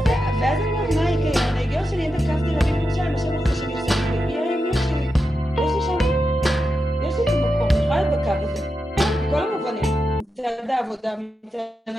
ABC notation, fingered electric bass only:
X:1
M:12/8
L:1/8
Q:3/8=47
K:Gmix
V:1 name="Fingered electric bass" clef=bass
G,,,2 G,,, G,,,2 D,, G,,,3 G,,, z C,, | D,,2 D,, D,,2 A,,, D,,3 D,, z D,, |]